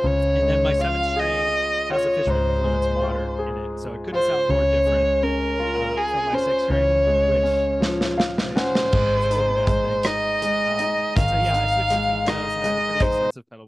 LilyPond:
<<
  \new Staff \with { instrumentName = "Violin" } { \time 6/8 \key des \major \tempo 4. = 54 des''4 f''8 ees''4 des''8 | c''4. r4 c''8 | des''4 bes'4 aes'8 c''8 | des''2 r8 c''8~ |
c''4. ees''4. | f''4. ees''4 c''8 | }
  \new Staff \with { instrumentName = "Grand piano" } { \time 6/8 \key des \major << { r2. | r2. | r2. | r2 f''8 ges''8 |
r2. | r2. | } \\ { des8 aes8 f'8 aes'4 f'8 | aes,8 aes8 f'8 aes'4 f'8 | des8 aes8 des'8 f'4 des'8 | des8 aes8 des'8 f4 des'8 |
aes8 ees'8 aes8 ees'8 aes8 ees'8 | ees8 ees'8 aes8 ees'8 aes8 ees'8 | } >> }
  \new Staff \with { instrumentName = "Fingered electric bass" } { \clef bass \time 6/8 \key des \major des,2. | des,2. | des,2. | des,2. |
aes,,2. | aes,,2. | }
  \new DrumStaff \with { instrumentName = "Drums" } \drummode { \time 6/8 r4. r4. | r4. r4. | r4. r4. | r4. sn16 sn16 sn16 sn16 sn16 sn16 |
<cymc bd>8 hh8 <hh bd>8 <hh ss>8 hh8 hh8 | <hh bd>8 hh8 <hh ss>8 <hh ss>8 hh8 <hh bd>8 | }
>>